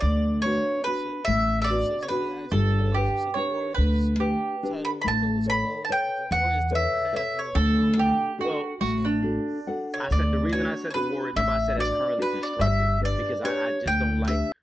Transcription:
0.01 upright bass D2, nylon-string guitar D3, mandolin D5
0.42 nylon-string guitar B3 D4 F#4, mandolin C#5
0.84 nylon-string guitar B3 D4 F#4, mandolin B4
1.25 upright bass A1, nylon-string guitar A3, mandolin E5
1.62 mandolin D5 E5
1.70 nylon-string guitar B3 D4 F#4
2.02 mandolin C#5
2.08 nylon-string guitar B3 D4 F#4, mandolin B4
2.52 upright bass G1, nylon-string guitar G3, mandolin A4
2.94 nylon-string guitar D4 G4 B4, mandolin G4
3.34 nylon-string guitar D4 G4 B4, mandolin C#5
3.74 upright bass D2, nylon-string guitar D3, mandolin B4
4.19 nylon-string guitar D4 G4 B4, mandolin G4
4.63 nylon-string guitar D4 G4 B4
4.85 mandolin B5
5.02 nylon-string guitar A3, mandolin B5
5.06 upright bass A1, mandolin A5
5.46 nylon-string guitar A4 B4 C#5, mandolin B5
5.85 mandolin A5
5.89 nylon-string guitar A4 B4 C#5, mandolin G5
6.31 upright bass E2, nylon-string guitar E3, mandolin F#5
6.70 nylon-string guitar A4 B4 C#5
6.75 mandolin E5
7.13 nylon-string guitar A4 B4 C#5, mandolin E5
7.39 mandolin C#5
7.55 upright bass D2, nylon-string guitar D3, mandolin A4
7.97 nylon-string guitar D4 A4 F#5, mandolin G4
8.38 nylon-string guitar D4 F#4 A4, mandolin F#4
8.81 upright bass A1, nylon-string guitar A3, mandolin F#4
9.05 mandolin D4
9.22 nylon-string guitar D4 F#4 A4
9.67 nylon-string guitar D4 F#4 A4 F#5
9.94 mandolin C#5
10.11 upright bass D2, nylon-string guitar D3, mandolin D5
10.52 nylon-string guitar B3 D4 F#4, mandolin C#5
10.90 mandolin B4 C#5
10.94 nylon-string guitar B3 D4 F#4
11.36 upright bass A1, nylon-string guitar A3, mandolin E5
11.77 nylon-string guitar B3 D4 F#4, mandolin D5
12.18 nylon-string guitar B3 D4 F#4
12.22 mandolin B4
12.43 mandolin D5
12.59 upright bass G1, nylon-string guitar G3, mandolin E5
13.01 nylon-string guitar D4 G4 B4
13.05 mandolin D5
13.44 nylon-string guitar D4 G4 B4, mandolin C#5
13.86 upright bass D2, nylon-string guitar D3, mandolin G5
14.28 nylon-string guitar D4 G4 B4, mandolin E5

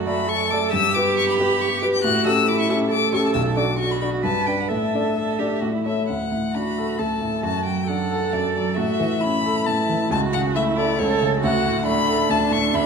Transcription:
Already playing: grand piano F#2 A3 A4 D5, cello F#4
0.06 grand piano A3 A4 D5, violin B5
0.27 cello A4, violin C#6
0.50 grand piano A3 A4 D5, violin D6
0.70 grand piano G2, cello G4, violin E6
0.94 grand piano B3 G4 B4, violin D6
1.17 violin C#6
1.29 violin B5
1.39 grand piano B3 G4 B4, violin B5
1.61 violin C#6
1.82 grand piano B3 G4 B4, violin D6
1.94 violin G6
2.04 grand piano A2, cello F#4, violin F#6
2.25 grand piano C#4 G4 A4, violin E6
2.48 cello E4, violin D6
2.60 violin C#6
2.69 grand piano C#4 G4 A4, violin C#6
2.91 cello A4, violin D6
3.13 grand piano C#4 G4 A4, violin C#6
3.26 violin A5
3.33 grand piano B1, violin E6
3.56 grand piano D4 F#4 D5, violin D6
3.79 cello F#4, violin C#6
3.91 violin B5
4.01 grand piano D4 F#4 D5, violin B5
4.23 grand piano G2, cello B4, violin A5
4.46 grand piano D4 B4 D5, violin G5
4.60 violin F#5
4.69 grand piano A2, cello A4, violin E5
4.94 grand piano D4 A4 D5
5.16 cello A4
5.39 grand piano D4 A4 D5, cello G4
5.61 grand piano A2, cello F#4
5.74 cello E4
5.85 cello E4, grand piano E4 A4 C#5, violin E5
6.09 grand piano D2, violin F#5
6.32 grand piano A2
6.53 grand piano D4, cello F#4, violin B5
6.78 grand piano A4
6.98 grand piano D2, cello A4, violin A5
7.21 grand piano A2
7.43 grand piano F#2, cello F#4, violin A5
7.66 grand piano F#3, violin G5
7.87 grand piano D4, cello A4, violin F#5
8.11 grand piano A4
8.33 grand piano F#2, violin D5
8.55 grand piano F#3, violin D5
8.76 grand piano A2, cello F#4, violin E5
9.00 grand piano E3
9.21 grand piano C#4, cello E4, violin B5
9.46 grand piano A4
9.66 grand piano A2, violin A5
9.89 grand piano E3
10.11 grand piano C#2, cello F#4, violin A5
10.33 grand piano C#3, violin F#5
10.55 grand piano A3, cello E4, violin E5
10.76 grand piano A4, violin D5
10.98 grand piano C#2, cello A4, violin C#5
11.21 grand piano C#3
11.41 grand piano D2, cello F#4, violin F#5
11.66 grand piano A2
11.86 grand piano A3, cello D4, violin B5
12.08 grand piano A4
12.29 grand piano D2, violin A5
12.51 grand piano A2, violin C#6
12.74 grand piano D2, violin B5

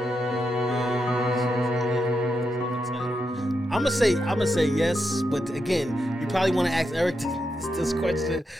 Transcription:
Already playing: cello B2, felt piano F#4, viola F#4
0.06 clarinet B4
0.30 felt piano B3, clarinet A#4
0.50 felt piano F#4
0.68 felt piano B3, clarinet G#4
0.90 clarinet F#4
1.07 felt piano F#4, clarinet B4, celesta D#6
1.26 felt piano B3
1.39 clarinet B4
1.46 felt piano B3, clarinet A#4
1.84 felt piano F#4
2.23 felt piano B3
2.41 felt piano F#4
2.60 felt piano B3, celesta C#6
2.99 felt piano F#4, celesta D#6
3.19 felt piano B3
3.37 cello G#2, felt piano C4
3.75 felt piano G4, clarinet A#4, celesta F6
3.83 clarinet C5
3.90 clarinet A#4
3.96 felt piano C4
4.15 clarinet C5
4.34 felt piano G#4, clarinet A#4
4.53 felt piano C4, clarinet G#4
4.92 felt piano G4, celesta D#6
5.11 felt piano C4, clarinet G4
5.30 cello A#2, felt piano C#4, clarinet F4
5.69 felt piano G#4
5.88 felt piano C4, clarinet D#4
6.27 felt piano G#4
6.46 felt piano C4
6.84 felt piano G#4
7.04 felt piano C#4
7.23 cello D#2, felt piano C#4, celesta A#5
7.62 felt piano G4, clarinet G4, celesta C6
7.82 felt piano A#3
8.02 clarinet A#4
8.21 felt piano G4

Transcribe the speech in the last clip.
Um, it's in two years will the Lakers have a title? I'm gonna say I'm gonna say yes, but again, you probably want to ask Eric this, this question.